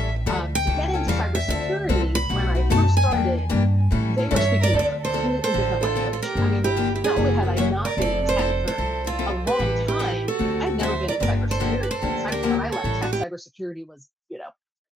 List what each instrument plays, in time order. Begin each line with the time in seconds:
Already playing: upright bass A1, steel-string acoustic guitar E5
0.26 upright bass D2, steel-string acoustic guitar E3 G3 C#4 E4 A4
0.55 steel-string acoustic guitar G5
0.67 upright bass C#2, steel-string acoustic guitar E3 G3 C#4 E4 A4
0.94 steel-string acoustic guitar C#4 E4 A4
1.07 upright bass E2, steel-string acoustic guitar E3 G3 C#4 E4 A4 F5
1.35 steel-string acoustic guitar E5
1.48 upright bass D2, steel-string acoustic guitar D3 F3 C4 D4 A4 E5
1.89 upright bass C2, steel-string acoustic guitar D3 F3 C4 D4 A4
2.15 steel-string acoustic guitar B5
2.29 upright bass B1, steel-string acoustic guitar B2 F#3 A3 D#4 F#4
2.55 steel-string acoustic guitar A3 D#4 F#4
2.70 upright bass F#2, steel-string acoustic guitar B2 F#3 A3 D#4 F#4 A5
2.97 steel-string acoustic guitar G#5
3.10 upright bass E2, steel-string acoustic guitar E3 A#3 D4 G4 G5
3.49 upright bass G2, steel-string acoustic guitar E3 A#3 D4 G4
3.91 upright bass A2, steel-string acoustic guitar E3 G3 C#4 E4 A4
4.18 steel-string acoustic guitar C#4 E4 A4
4.31 upright bass G2, steel-string acoustic guitar E3 G3 C#4 E4 A4, violin C#5
4.36 steel-string acoustic guitar E5
4.61 violin A#4, steel-string acoustic guitar D5
4.73 upright bass D2, steel-string acoustic guitar D3 F3 C4 D4 A4, violin A4
4.79 steel-string acoustic guitar D5
5.00 violin A4
5.05 steel-string acoustic guitar C5
5.14 steel-string acoustic guitar D3 F3 C4 D4 A4
5.41 violin A4, steel-string acoustic guitar C5
5.54 upright bass A1, steel-string acoustic guitar D3 F3 C4 D4 A4
5.81 steel-string acoustic guitar C4 D4 A4, violin F4
5.96 steel-string acoustic guitar D3 F3 C4 D4 A4
6.11 violin F4, steel-string acoustic guitar A4
6.22 violin G4, steel-string acoustic guitar A#4
6.35 upright bass G1, steel-string acoustic guitar D3 F3 A#3 D4 G4
6.63 violin E4, steel-string acoustic guitar G4
6.76 steel-string acoustic guitar D3 F3 A#3 D4 G4
6.93 violin E4, steel-string acoustic guitar G4
7.03 violin E4, steel-string acoustic guitar G#4
7.16 upright bass F#1, steel-string acoustic guitar C#3 E3 A#3 C#4 F#4
7.43 steel-string acoustic guitar A#3 C#4 F#4
7.57 steel-string acoustic guitar C#3 E3 A#3 C#4 F#4 E5, violin C#5
7.84 violin A#4, steel-string acoustic guitar D5
7.97 upright bass F1, steel-string acoustic guitar F3 C4 E4 A4, violin A4
8.02 steel-string acoustic guitar D5
8.24 violin A4
8.29 steel-string acoustic guitar C5
8.38 steel-string acoustic guitar F3 C4 E4 A4
8.66 violin A4, steel-string acoustic guitar C5
8.78 upright bass C2, steel-string acoustic guitar F3 C4 E4 A4
9.04 steel-string acoustic guitar C4 E4 A4, violin F4
9.19 steel-string acoustic guitar F3 C4 E4 A4
9.46 violin G4, steel-string acoustic guitar B4
9.59 upright bass A1, steel-string acoustic guitar E3 G3 C4 E4 A4
9.86 violin E4, steel-string acoustic guitar G4
9.99 steel-string acoustic guitar E3 G3 C4 E4 A4
10.28 violin F#4, steel-string acoustic guitar A4
10.39 upright bass D2, steel-string acoustic guitar D3 A3 C4 F#4 A4
10.66 steel-string acoustic guitar C4 F#4 A4
10.79 steel-string acoustic guitar D3 A3 C4 F#4 A4, violin C5
10.83 steel-string acoustic guitar E5
11.08 violin A#4, steel-string acoustic guitar D5
11.20 upright bass G1, steel-string acoustic guitar D3 F3 A#3 D4 G4 D5, violin A#4
11.49 violin A4, steel-string acoustic guitar C5
11.60 steel-string acoustic guitar D3 F3 A#3 D4 G4
11.80 violin G4, steel-string acoustic guitar B4
11.90 violin A4, steel-string acoustic guitar C5
12.02 upright bass D2, steel-string acoustic guitar D3 F3 A#3 D4 G4
12.28 steel-string acoustic guitar A#3 D4 G4 A#4, violin G4
12.43 steel-string acoustic guitar D3 F3 A#3 D4 G4
12.71 violin A4, steel-string acoustic guitar C#5
12.84 upright bass A1, steel-string acoustic guitar E3 G3 C#4 E4 A4
13.02 violin D4, steel-string acoustic guitar F#4
13.11 violin E4, steel-string acoustic guitar G4